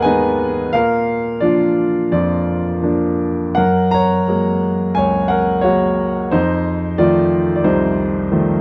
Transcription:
0.00 0.70 D#2 medium
0.00 0.70 G#2 medium
0.00 0.05 G#3 soft
0.00 0.05 B3 soft
0.00 0.06 D#4 medium
0.00 0.76 G#4 medium
0.00 0.75 A#4 medium
0.00 0.04 B4 medium
0.00 0.76 C#5 medium
0.00 0.76 D#5 medium
0.00 0.76 F#5 medium
0.00 0.02 G#5 medium
0.00 0.75 G#5 medium
0.00 0.76 A#5 loud
0.04 0.60 G#3 soft
0.04 0.60 B3 soft
0.04 0.61 D#4 soft
0.04 0.70 B4 medium
0.73 3.54 A#2 medium
0.73 1.39 A#4 medium
0.73 1.44 F5 medium
1.41 1.98 F3 soft
1.41 1.98 A#3 soft
1.41 1.99 D4 soft
1.41 2.09 F4 soft
1.41 2.10 D5 medium
2.12 3.53 F2 soft
2.12 3.18 F4 soft
2.12 3.18 D5 medium
2.83 3.42 F3 soft
2.83 3.42 A#3 soft
2.83 3.42 D4 soft
3.55 6.28 F#2 soft
3.55 3.90 A#4 medium
3.55 3.93 F#5 medium
3.91 4.94 C#5 medium
3.91 4.99 A#5 medium
4.28 4.83 F#3 soft
4.28 4.83 G#3 soft
4.28 4.84 A#3 soft
4.95 6.28 C#2 soft
4.95 5.29 C#5 medium
4.95 5.31 G#5 medium
5.28 5.62 A#4 medium
5.28 5.61 F#5 medium
5.61 6.19 F#3 soft
5.61 6.18 G#3 soft
5.61 6.28 F#4 medium
5.61 6.32 C#5 medium
5.65 6.19 A#3 soft
6.31 8.61 F2 medium
6.31 6.95 D#4 medium
6.31 7.00 C5 medium
6.98 7.51 D#3 soft
6.98 7.52 F3 soft
6.98 7.52 A3 soft
6.98 7.54 F4 medium
6.98 7.54 D5 medium
7.56 7.63 D5 soft
7.64 8.61 C2 medium
7.64 8.60 D#4 medium
7.64 8.60 C5 medium
8.32 8.61 D#3 soft
8.32 8.61 F3 soft
8.32 8.61 A3 soft

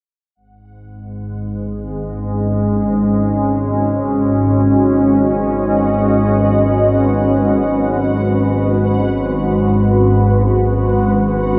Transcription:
0.35 11.58 G#1 medium
0.35 11.58 G#2 medium
0.35 9.42 G#3 medium
0.35 11.58 F#5 medium
1.27 11.28 C#4 medium
2.71 11.58 F#4 medium
3.68 9.40 D#5 medium
4.44 11.58 B4 medium
10.98 11.58 G4 medium

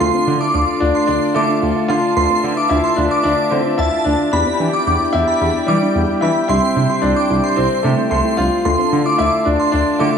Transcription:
0.00 0.11 D2 loud
0.00 2.13 A3 medium
0.00 2.13 D4 medium
0.00 0.11 D4 loud
0.00 0.84 F4 loud
0.00 4.29 F4 medium
0.00 2.13 F4 medium
0.00 2.13 A4 medium
0.00 2.14 D5 medium
0.00 4.29 A5 medium
0.00 0.22 C6 loud
0.14 0.24 C4 medium
0.27 0.38 D3 loud
0.27 0.38 D4 medium
0.41 0.51 E4 medium
0.41 0.52 D6 medium
0.54 0.65 D2 loud
0.54 0.75 D4 medium
0.54 0.65 D6 medium
0.80 0.92 D2 loud
0.80 1.06 D4 loud
0.80 1.02 F4 medium
0.95 1.17 C6 medium
1.07 1.19 D2 loud
1.07 1.36 D4 loud
1.07 1.29 F4 medium
1.34 1.46 D3 loud
1.34 1.91 A3 loud
1.34 1.46 E4 medium
1.34 1.47 D6 medium
1.49 1.60 D4 medium
1.63 1.73 D2 loud
1.63 1.73 F4 medium
1.76 1.87 F4 medium
1.88 2.00 D3 loud
1.88 2.10 D4 medium
1.88 2.73 F4 loud
1.88 2.01 C6 medium
2.17 2.27 D2 loud
2.17 4.29 A3 medium
2.17 4.29 D4 medium
2.17 2.27 D4 medium
2.17 4.29 F4 medium
2.17 4.29 B4 medium
2.17 4.31 E5 medium
2.17 2.39 C6 loud
2.30 2.41 C4 medium
2.44 2.54 D3 loud
2.44 2.54 D4 medium
2.57 2.68 E4 medium
2.57 2.68 D6 medium
2.69 2.81 D2 loud
2.69 2.91 D4 medium
2.69 2.98 E4 loud
2.84 2.95 C6 medium
2.96 3.08 D2 loud
2.96 3.22 D4 medium
2.96 3.18 F4 medium
3.11 3.49 D6 medium
3.23 3.35 D2 loud
3.23 3.52 D4 loud
3.23 3.46 F4 medium
3.51 3.62 D3 loud
3.51 3.79 C4 medium
3.51 3.62 E4 medium
3.66 3.76 D4 medium
3.78 3.89 D2 loud
3.78 4.03 E4 loud
3.78 3.89 F4 medium
3.78 4.17 A5 medium
3.93 4.03 F4 medium
4.05 4.16 D2 loud
4.05 4.30 D4 medium
4.05 4.27 D4 medium
4.32 4.43 E2 loud
4.32 6.45 B3 medium
4.32 4.83 D4 medium
4.32 6.45 D4 medium
4.32 4.43 D4 loud
4.32 6.45 E4 medium
4.32 8.62 E4 medium
4.32 6.45 G4 medium
4.32 6.47 D5 medium
4.32 8.62 G5 medium
4.32 4.55 B5 loud
4.47 4.57 C4 medium
4.60 4.70 E3 loud
4.60 4.70 D4 medium
4.74 4.84 E4 medium
4.74 4.85 D6 medium
4.87 4.97 E2 loud
4.87 5.08 D4 medium
4.87 4.98 D6 medium
5.13 5.24 E2 loud
5.13 5.69 E4 loud
5.13 5.35 G4 medium
5.28 5.50 B5 medium
5.41 5.51 E2 loud
5.41 5.62 G4 medium
5.67 5.78 E3 loud
5.67 6.23 G3 medium
5.67 5.79 E4 medium
5.67 5.79 D6 medium
5.82 5.92 D4 medium
5.95 6.05 E2 medium
5.95 6.06 E4 medium
6.09 6.19 E4 medium
6.21 6.32 E3 loud
6.21 6.43 D4 medium
6.21 6.47 E4 medium
6.21 6.33 B5 medium
6.48 6.59 C2 loud
6.48 8.62 G3 medium
6.48 8.62 C4 medium
6.48 6.60 D4 loud
6.48 6.99 E4 loud
6.48 8.62 E4 medium
6.48 8.62 G4 medium
6.48 8.63 C5 medium
6.48 6.71 C6 loud
6.63 6.73 C4 medium
6.76 6.86 C3 loud
6.76 6.87 D4 medium
6.90 7.00 E4 medium
6.90 7.01 C6 medium
7.02 7.13 C2 loud
7.02 7.24 C4 medium
7.02 7.58 D4 loud
7.16 7.28 D6 medium
7.30 7.41 C2 loud
7.30 7.51 E4 medium
7.44 7.82 C6 medium
7.56 7.68 C2 loud
7.56 7.85 C4 loud
7.56 7.78 E4 medium
7.83 7.95 C3 loud
7.83 8.08 A3 medium
7.83 7.95 D4 medium
7.98 8.08 C4 medium
8.10 8.22 C2 loud
8.10 8.36 A3 medium
8.10 8.22 E4 medium
8.10 8.49 C6 medium
8.25 8.35 E4 medium
8.37 8.49 C2 loud
8.37 8.59 D4 medium
8.37 9.21 F4 loud
8.65 8.76 D2 loud
8.65 10.18 A3 medium
8.65 10.18 D4 medium
8.65 8.76 D4 medium
8.65 10.18 F4 medium
8.65 10.18 A4 medium
8.65 10.18 D5 medium
8.65 10.18 A5 medium
8.65 8.87 C6 loud
8.79 8.89 C4 medium
8.92 9.03 D3 loud
8.92 9.03 D4 medium
9.06 9.16 E4 medium
9.06 9.17 D6 medium
9.18 9.30 D2 loud
9.18 9.40 D4 medium
9.18 9.47 E4 loud
9.18 9.30 D6 medium
9.45 9.57 D2 loud
9.45 9.71 D4 medium
9.45 9.67 F4 medium
9.60 9.82 C6 medium
9.72 9.84 D2 loud
9.72 10.01 D4 loud
9.72 9.94 F4 loud
9.99 10.11 D3 loud
9.99 10.18 A3 medium
9.99 10.11 E4 medium
9.99 10.11 D6 medium
10.14 10.18 D4 medium

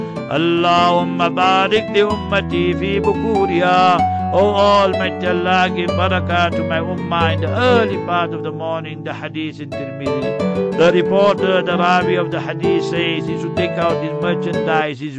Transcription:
0.00 0.14 A2 soft
0.00 0.18 E3 soft
0.00 0.18 A3 soft
0.00 0.17 E4 soft
0.00 0.15 C5 medium
0.16 2.05 C3 soft
0.16 0.77 D5 medium
0.36 0.98 C4 soft
0.57 1.41 E4 soft
0.77 1.75 A3 medium
0.77 1.39 C5 medium
0.99 1.63 C4 soft
1.20 2.09 A4 soft
1.42 2.10 E4 soft
1.42 1.75 C5 medium
1.64 2.10 C4 soft
1.76 2.09 E5 medium
1.88 2.10 A3 soft
2.10 3.56 E2 medium
2.10 3.02 B5 medium
2.30 3.25 E3 soft
2.51 3.13 C#4 medium
2.72 3.67 C#5 medium
2.93 3.88 A4 medium
3.04 3.34 A5 medium
3.14 3.98 C#4 medium
3.34 3.77 A3 soft
3.34 3.96 G5 medium
3.56 3.98 E3 soft
3.78 3.99 A3 soft
3.99 5.86 F#2 medium
3.99 4.90 F#5 medium
4.19 5.15 F#3 soft
4.41 5.03 D4 medium
4.62 4.93 D5 medium
4.83 5.79 A4 medium
4.93 5.25 E5 medium
5.04 5.89 D4 medium
5.26 5.67 A3 medium
5.48 5.90 F#3 soft
5.68 5.90 A3 medium
5.88 7.18 F#2 medium
5.88 6.51 D5 loud
6.10 6.72 C#3 soft
6.30 7.22 E4 medium
6.52 7.22 A#3 medium
6.52 6.97 C#5 medium
6.73 7.21 C#3 soft
6.98 7.20 A#4 medium
7.20 7.88 G2 medium
7.20 7.29 B4 medium
7.29 7.38 C#5 medium
7.38 7.47 B4 medium
7.45 7.68 G3 soft
7.45 7.56 C#5 medium
7.56 7.65 B4 medium
7.66 7.92 G3 soft
7.66 7.91 D4 soft
7.66 7.74 C#5 medium
7.75 7.93 B4 medium
7.88 9.99 A2 medium
7.88 10.00 E3 soft
7.88 10.00 C#4 soft
7.93 9.34 A4 medium
9.72 10.04 C#5 medium
9.72 10.04 E5 medium
10.06 11.98 D3 medium
10.06 10.22 A4 medium
10.06 10.22 D5 medium
10.22 10.38 C#5 medium
10.22 10.39 E5 medium
10.39 11.04 F#3 medium
10.39 10.54 B4 medium
10.39 10.56 D5 medium
10.55 10.71 G4 medium
10.55 10.72 B4 medium
10.72 11.37 A3 medium
10.72 11.34 A4 medium
10.72 11.35 C#5 medium
11.05 11.70 F#3 soft
11.38 12.03 A3 medium
11.38 11.99 G4 medium
11.38 12.00 B4 medium
11.71 12.01 F#3 medium
12.01 13.56 C#3 medium
12.01 12.61 E4 medium
12.01 12.62 A4 medium
12.32 12.94 E3 medium
12.63 13.26 A3 medium
12.63 13.55 E4 medium
12.63 13.55 G4 medium
12.96 13.56 E3 medium
13.27 13.89 A3 medium
13.57 13.90 E3 medium
13.57 13.82 C#5 medium
13.57 13.80 E5 medium
13.81 13.90 E5 medium
13.89 14.82 D3 medium
13.89 14.50 A4 medium
13.89 14.51 D5 medium
14.22 14.82 F#3 medium
14.53 14.82 A3 medium
14.53 14.82 A4 medium
14.53 14.82 C#5 loud

